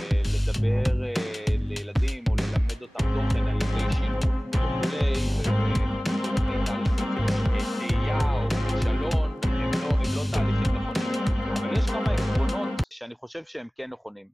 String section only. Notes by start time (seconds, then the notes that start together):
2.98 G#2 C#3 F3 C4
3.59 G#2 C#3 F3 C4
4.52 G#2 C#3 F3 C4
5.44 G#2 G3 A#3 C4
6.05 G3 G#3 A#3 C4
6.96 G#2 G3 A#3 C4
7.88 G#2 C#3 F3 C4
8.49 G#2 C#3 F3 C4
9.42 G#2 C#3 F3 C4
10.33 G#2 G3 A#3 C4
10.95 G3 G#3 A#3 C4
11.86 G#2 G3 A#3 C4
12.77 G#2 C#3 F3 C4